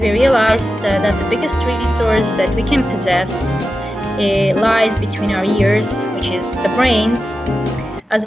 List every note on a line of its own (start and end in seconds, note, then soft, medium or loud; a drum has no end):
0.00 0.27 D#2 loud
0.00 0.27 D#3 medium
0.00 0.89 F3 medium
0.00 0.29 G3 medium
0.00 0.28 G#3 medium
0.00 0.27 C4 medium
0.00 0.28 C4 medium
0.00 0.29 D#4 medium
0.00 0.26 F4 loud
0.00 0.29 F4 medium
0.16 0.57 G#3 medium
0.16 0.57 D4 loud
0.16 0.57 F4 medium
0.16 0.57 G#4 medium
0.16 0.58 B4 medium
0.16 0.58 F5 loud
0.16 kick medium
0.16 ride medium
0.28 0.37 A#2 medium
0.28 0.90 B2 medium
0.28 0.90 A#3 medium
0.28 kick soft
0.28 ride medium
0.37 0.47 G#2 medium
0.48 0.58 F2 medium
0.48 snare medium
0.58 0.89 G#2 loud
0.58 0.80 B3 medium
0.58 0.79 D#4 medium
0.58 0.80 F4 medium
0.58 0.79 G#4 medium
0.58 0.80 D#5 loud
0.58 kick soft
0.58 hi-hat pedal medium
0.58 ride medium
0.78 0.90 G#3 medium
0.78 0.90 D4 medium
0.78 0.91 D4 medium
0.78 0.90 F4 medium
0.78 0.90 G#4 medium
0.78 0.91 B4 medium
0.78 0.91 F5 medium
0.78 ride medium
0.89 1.20 G2 medium
0.89 1.78 D#3 medium
0.89 1.77 F3 medium
0.89 2.14 F3 medium
0.89 2.14 G3 medium
0.89 1.77 A#3 medium
0.89 1.10 A#3 loud
0.89 1.10 D4 loud
0.89 1.78 D4 medium
0.89 2.14 F4 medium
0.89 1.12 F4 loud
0.89 1.10 G4 loud
0.89 1.78 G4 medium
0.89 1.12 A#4 medium
0.89 1.12 D5 loud
0.89 kick soft
0.89 ride medium
0.93 1.12 G5 loud
1.10 1.42 A#3 medium
1.10 1.42 D4 medium
1.10 1.43 D4 medium
1.10 1.42 F4 loud
1.10 1.42 G4 medium
1.10 1.43 A#4 medium
1.10 1.43 F5 loud
1.10 kick medium
1.10 crash medium
1.20 1.51 F2 medium
1.20 hi-hat pedal medium
1.43 2.03 D3 loud
1.43 2.03 G3 loud
1.43 2.04 A#3 loud
1.43 2.05 G4 loud
1.43 2.05 D5 loud
1.43 2.05 F5 loud
1.43 2.05 A#5 loud
1.52 1.83 D#2 medium
1.52 kick soft
1.52 ride medium
1.83 2.14 D2 loud
1.83 kick soft
1.83 hi-hat pedal medium
1.83 ride medium
2.04 2.15 D3 medium
2.04 2.15 G3 medium
2.04 2.15 A#3 loud
2.04 2.16 G4 loud
2.04 2.16 D5 medium
2.04 2.16 F5 loud
2.04 2.16 A#5 medium
2.04 kick medium
2.15 2.34 C2 medium
2.15 3.39 C3 medium
2.15 2.47 C3 loud
2.15 2.47 D#3 loud
2.15 3.03 F#3 medium
2.15 3.40 F#3 loud
2.15 3.40 G#3 medium
2.15 2.47 G#3 loud
2.15 3.40 A#3 medium
2.15 3.03 A#3 medium
2.15 3.03 C4 medium
2.15 3.03 D#4 medium
2.15 2.48 F#4 loud
2.15 3.03 G#4 medium
2.15 2.48 D#5 loud
2.15 2.48 G#5 loud
2.15 kick soft
2.15 ride medium
2.19 2.48 C5 loud
2.35 muted upright bass stroke soft
2.46 2.77 G#1 medium
2.46 kick soft
2.46 hi-hat pedal medium
2.46 ride medium
2.67 3.07 F#3 medium
2.67 3.07 C4 medium
2.67 3.07 D#4 medium
2.67 3.07 F4 medium
2.67 3.07 A#4 medium
2.67 3.08 C5 medium
2.67 3.07 F5 loud
2.67 ride medium
2.78 3.08 A#1 loud
2.78 kick soft
2.78 ride medium
3.09 3.39 C2 medium
3.09 3.19 F#3 medium
3.09 3.18 C4 medium
3.09 3.20 C4 medium
3.09 3.19 D#4 medium
3.09 3.19 F#4 medium
3.09 3.20 A#4 medium
3.09 3.20 D#5 loud
3.09 snare medium
3.09 hi-hat pedal medium
3.29 3.41 D4 medium
3.29 3.40 F4 medium
3.29 3.41 F#4 medium
3.29 3.41 A#4 medium
3.29 3.41 F5 medium
3.29 snare medium
3.40 3.59 C#2 medium
3.40 4.64 C3 medium
3.40 4.64 F3 medium
3.40 3.58 F3 medium
3.40 4.64 C4 medium
3.40 3.58 C4 medium
3.40 3.59 C#4 medium
3.40 5.26 D#4 medium
3.40 3.59 D#4 medium
3.40 3.60 G4 loud
3.40 3.59 G#4 medium
3.40 kick medium
3.40 crash medium
3.44 3.62 D#4 medium
3.44 3.62 G#4 loud
3.44 3.62 C5 medium
3.44 3.62 G5 loud
3.59 3.89 G#3 medium
3.59 3.89 C4 medium
3.59 3.89 F4 medium
3.59 muted upright bass stroke soft
3.59 snare medium
3.59 ride medium
3.64 3.91 D#4 medium
3.64 3.91 G#4 medium
3.64 3.91 C5 medium
3.64 3.91 F5 medium
3.72 4.02 A#1 medium
3.72 hi-hat pedal medium
3.92 4.24 C3 medium
3.92 4.24 F3 medium
3.92 4.24 G#3 loud
3.92 4.25 F4 medium
3.92 4.25 C5 medium
3.92 4.25 D#5 medium
3.92 4.26 G#5 loud
4.03 4.33 G#1 medium
4.03 kick soft
4.03 ride medium
4.34 4.52 C#2 loud
4.34 kick soft
4.34 hi-hat pedal medium
4.34 ride medium
4.54 4.60 C3 medium
4.54 4.60 F3 medium
4.54 4.60 G#3 medium
4.54 4.65 A#3 medium
4.54 4.65 C4 medium
4.54 4.65 D4 medium
4.54 4.65 D#4 medium
4.54 4.61 F4 medium
4.54 4.65 G4 medium
4.54 4.61 C5 medium
4.54 4.61 D#5 medium
4.54 4.61 G#5 loud
4.54 muted upright bass stroke soft
4.65 4.96 D#2 medium
4.65 5.89 C3 medium
4.65 5.28 G3 medium
4.65 4.95 A#3 loud
4.65 5.28 A#3 medium
4.65 4.95 D#4 loud
4.65 4.96 D#4 loud
4.65 4.95 G4 loud
4.65 4.96 A#4 medium
4.65 4.96 C5 medium
4.65 4.96 G5 loud
4.65 kick soft
4.65 ride medium
4.96 5.27 G2 loud
4.96 kick soft
4.96 hi-hat pedal medium
4.96 ride medium
5.16 5.56 A3 medium
5.16 5.57 C4 medium
5.16 5.57 D#4 medium
5.16 5.57 F4 medium
5.16 5.57 A4 medium
5.16 5.57 D#5 loud
5.16 ride medium
5.28 5.58 F2 medium
5.28 5.90 F3 medium
5.28 5.90 D#4 medium
5.28 kick soft
5.47 5.88 A3 medium
5.47 5.88 C4 medium
5.47 5.88 D#4 medium
5.47 5.88 F4 medium
5.47 5.88 G4 medium
5.47 snare medium
5.59 5.89 A2 loud
5.59 5.79 A3 medium
5.59 5.78 C4 medium
5.59 5.79 C4 medium
5.59 5.79 D#4 medium
5.59 5.79 F4 medium
5.59 5.79 D#5 medium
5.59 kick soft
5.59 hi-hat pedal medium
5.59 ride medium
5.63 5.79 A4 medium
5.78 5.91 A3 medium
5.78 5.91 C4 medium
5.78 5.91 D#4 medium
5.78 5.90 F4 medium
5.78 5.91 A4 medium
5.78 5.91 C5 medium
5.78 snare soft
5.78 ride medium
5.82 5.91 F5 medium
5.90 6.21 A#2 medium
5.90 7.76 D3 medium
5.90 6.77 A#3 medium
5.90 7.15 A#3 medium
5.90 6.78 C4 medium
5.90 6.78 D4 medium
5.90 6.12 D#4 medium
5.90 6.78 F4 medium
5.90 8.00 F4 loud
5.90 6.12 G4 loud
5.90 6.12 A4 medium
5.90 6.12 C5 medium
5.90 6.12 G5 loud
5.90 kick soft
5.90 ride medium
6.11 6.23 A3 medium
6.11 6.22 D4 medium
6.11 6.23 D4 medium
6.11 6.22 F4 medium
6.11 6.23 A4 medium
6.11 6.23 A#4 medium
6.11 6.23 F5 medium
6.21 6.40 G2 medium
6.21 6.52 A#3 medium
6.21 6.51 D4 medium
6.21 6.52 D4 medium
6.21 6.52 F4 medium
6.21 6.52 A4 medium
6.21 6.52 A#4 medium
6.21 6.52 F5 medium
6.21 kick soft
6.21 hi-hat pedal medium
6.21 ride medium
6.41 muted upright bass stroke soft
6.41 snare soft
6.53 6.83 F2 medium
6.53 6.83 D3 loud
6.53 6.83 F3 medium
6.53 6.83 A#3 medium
6.53 6.84 F4 medium
6.53 6.84 A#4 loud
6.53 6.83 D5 medium
6.53 6.84 A5 loud
6.53 kick soft
6.53 ride medium
6.73 snare medium
6.84 7.14 D#2 loud
6.84 7.14 A#3 medium
6.84 7.14 D4 medium
6.84 7.14 G4 medium
6.84 7.15 D5 medium
6.84 kick soft
6.84 hi-hat pedal medium
6.84 ride medium
6.88 7.15 F4 medium
6.88 7.15 A#4 medium
6.88 7.15 G5 medium
7.15 7.46 D2 loud
7.15 7.77 G#3 medium
7.15 7.47 G#3 medium
7.15 7.77 C4 medium
7.15 7.47 C4 medium
7.15 7.47 D4 medium
7.15 7.47 F4 medium
7.15 7.48 F5 loud
7.15 kick soft
7.15 ride medium
7.19 7.48 G#4 medium
7.19 7.48 C5 medium
7.46 7.77 C2 loud
7.46 7.65 G#3 medium
7.46 7.66 G#3 medium
7.46 7.65 C4 medium
7.46 7.66 C4 medium
7.46 7.65 D4 medium
7.46 7.66 D4 medium
7.46 7.65 F4 medium
7.46 7.66 F4 medium
7.46 7.65 G#4 medium
7.46 7.66 G#4 medium
7.46 7.66 C5 medium
7.46 7.66 F5 medium
7.46 kick soft
7.46 hi-hat pedal medium
7.46 ride medium
7.66 8.00 F3 medium
7.66 8.00 B3 medium
7.66 8.00 D#4 medium
7.66 8.00 D#5 medium
7.66 snare medium
7.66 ride medium
7.70 8.00 B3 medium
7.70 8.00 F4 medium
7.70 8.00 G4 medium
7.77 8.00 G1 medium
7.77 8.00 D#3 medium
7.77 8.00 G3 medium
7.77 8.00 B3 medium
7.97 snare medium